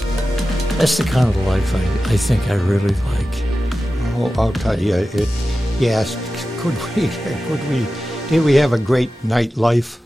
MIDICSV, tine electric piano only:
0, 0, Header, 1, 2, 480
1, 0, Start_track
1, 0, Key_signature, -2, "major"
1, 0, Tempo, 416667
1, 1410, Time_signature, 4, 2, 24, 8
1, 10742, End_track
2, 0, Start_track
2, 0, Title_t, "Tine electric piano"
2, 0, Program_c, 0, 4
2, 1397, Note_on_c, 0, 46, 82
2, 1404, Note_on_c, 0, 58, 73
2, 1409, Note_on_c, 0, 60, 73
2, 1415, Note_on_c, 0, 67, 73
2, 1421, Note_on_c, 0, 74, 89
2, 1595, Note_off_c, 0, 46, 0
2, 1599, Note_off_c, 0, 58, 0
2, 1601, Note_off_c, 0, 60, 0
2, 1604, Note_off_c, 0, 67, 0
2, 1607, Note_off_c, 0, 74, 0
2, 1761, Note_on_c, 0, 46, 77
2, 1767, Note_on_c, 0, 58, 71
2, 1773, Note_on_c, 0, 60, 73
2, 1778, Note_on_c, 0, 67, 73
2, 1784, Note_on_c, 0, 74, 89
2, 1956, Note_off_c, 0, 46, 0
2, 1959, Note_off_c, 0, 58, 0
2, 1962, Note_off_c, 0, 60, 0
2, 1964, Note_off_c, 0, 67, 0
2, 1967, Note_off_c, 0, 74, 0
2, 2117, Note_on_c, 0, 46, 75
2, 2123, Note_on_c, 0, 58, 70
2, 2129, Note_on_c, 0, 60, 70
2, 2134, Note_on_c, 0, 67, 72
2, 2140, Note_on_c, 0, 74, 85
2, 2315, Note_off_c, 0, 46, 0
2, 2318, Note_off_c, 0, 58, 0
2, 2321, Note_off_c, 0, 60, 0
2, 2324, Note_off_c, 0, 67, 0
2, 2327, Note_off_c, 0, 74, 0
2, 2358, Note_on_c, 0, 46, 74
2, 2364, Note_on_c, 0, 58, 66
2, 2370, Note_on_c, 0, 60, 67
2, 2375, Note_on_c, 0, 67, 68
2, 2381, Note_on_c, 0, 74, 79
2, 2487, Note_off_c, 0, 46, 0
2, 2490, Note_off_c, 0, 58, 0
2, 2493, Note_off_c, 0, 60, 0
2, 2495, Note_off_c, 0, 67, 0
2, 2498, Note_off_c, 0, 74, 0
2, 2721, Note_on_c, 0, 46, 70
2, 2727, Note_on_c, 0, 58, 63
2, 2733, Note_on_c, 0, 60, 61
2, 2739, Note_on_c, 0, 67, 63
2, 2745, Note_on_c, 0, 77, 76
2, 2842, Note_off_c, 0, 46, 0
2, 2845, Note_off_c, 0, 58, 0
2, 2848, Note_off_c, 0, 60, 0
2, 2851, Note_off_c, 0, 67, 0
2, 2854, Note_off_c, 0, 77, 0
2, 2962, Note_on_c, 0, 46, 72
2, 2967, Note_on_c, 0, 58, 67
2, 2973, Note_on_c, 0, 60, 66
2, 2979, Note_on_c, 0, 67, 67
2, 2985, Note_on_c, 0, 74, 80
2, 3156, Note_off_c, 0, 46, 0
2, 3159, Note_off_c, 0, 58, 0
2, 3162, Note_off_c, 0, 60, 0
2, 3165, Note_off_c, 0, 67, 0
2, 3168, Note_off_c, 0, 74, 0
2, 3318, Note_on_c, 0, 46, 80
2, 3324, Note_on_c, 0, 58, 73
2, 3329, Note_on_c, 0, 60, 74
2, 3335, Note_on_c, 0, 67, 75
2, 3341, Note_on_c, 0, 74, 87
2, 3515, Note_off_c, 0, 46, 0
2, 3519, Note_off_c, 0, 58, 0
2, 3521, Note_off_c, 0, 60, 0
2, 3524, Note_off_c, 0, 67, 0
2, 3527, Note_off_c, 0, 74, 0
2, 3682, Note_on_c, 0, 46, 79
2, 3688, Note_on_c, 0, 58, 71
2, 3694, Note_on_c, 0, 60, 73
2, 3700, Note_on_c, 0, 67, 72
2, 3705, Note_on_c, 0, 74, 86
2, 3876, Note_off_c, 0, 46, 0
2, 3879, Note_off_c, 0, 58, 0
2, 3882, Note_off_c, 0, 60, 0
2, 3885, Note_off_c, 0, 67, 0
2, 3888, Note_off_c, 0, 74, 0
2, 4038, Note_on_c, 0, 46, 75
2, 4044, Note_on_c, 0, 58, 69
2, 4050, Note_on_c, 0, 60, 66
2, 4055, Note_on_c, 0, 67, 69
2, 4061, Note_on_c, 0, 74, 83
2, 4236, Note_off_c, 0, 46, 0
2, 4238, Note_off_c, 0, 58, 0
2, 4242, Note_off_c, 0, 60, 0
2, 4244, Note_off_c, 0, 67, 0
2, 4247, Note_off_c, 0, 74, 0
2, 4277, Note_on_c, 0, 46, 70
2, 4283, Note_on_c, 0, 58, 65
2, 4289, Note_on_c, 0, 60, 64
2, 4295, Note_on_c, 0, 67, 66
2, 4300, Note_on_c, 0, 74, 78
2, 4406, Note_off_c, 0, 46, 0
2, 4409, Note_off_c, 0, 58, 0
2, 4412, Note_off_c, 0, 60, 0
2, 4415, Note_off_c, 0, 67, 0
2, 4418, Note_off_c, 0, 74, 0
2, 4642, Note_on_c, 0, 46, 68
2, 4648, Note_on_c, 0, 58, 61
2, 4654, Note_on_c, 0, 60, 60
2, 4659, Note_on_c, 0, 67, 62
2, 4665, Note_on_c, 0, 77, 72
2, 4762, Note_off_c, 0, 46, 0
2, 4765, Note_off_c, 0, 58, 0
2, 4768, Note_off_c, 0, 60, 0
2, 4771, Note_off_c, 0, 67, 0
2, 4774, Note_off_c, 0, 77, 0
2, 4882, Note_on_c, 0, 46, 69
2, 4887, Note_on_c, 0, 58, 62
2, 4894, Note_on_c, 0, 60, 65
2, 4899, Note_on_c, 0, 67, 65
2, 4905, Note_on_c, 0, 74, 78
2, 5076, Note_off_c, 0, 46, 0
2, 5079, Note_off_c, 0, 58, 0
2, 5082, Note_off_c, 0, 60, 0
2, 5085, Note_off_c, 0, 67, 0
2, 5088, Note_off_c, 0, 74, 0
2, 5215, Note_on_c, 0, 46, 76
2, 5232, Note_on_c, 0, 58, 69
2, 5249, Note_on_c, 0, 60, 69
2, 5266, Note_on_c, 0, 67, 69
2, 5284, Note_on_c, 0, 74, 82
2, 5368, Note_off_c, 0, 46, 0
2, 5377, Note_off_c, 0, 58, 0
2, 5386, Note_off_c, 0, 60, 0
2, 5396, Note_off_c, 0, 67, 0
2, 5405, Note_off_c, 0, 74, 0
2, 5933, Note_on_c, 0, 46, 75
2, 5950, Note_on_c, 0, 58, 68
2, 5968, Note_on_c, 0, 60, 71
2, 5985, Note_on_c, 0, 67, 69
2, 6002, Note_on_c, 0, 74, 84
2, 10055, Note_off_c, 0, 46, 0
2, 10072, Note_off_c, 0, 58, 0
2, 10090, Note_off_c, 0, 60, 0
2, 10107, Note_off_c, 0, 67, 0
2, 10124, Note_off_c, 0, 74, 0
2, 10742, End_track
0, 0, End_of_file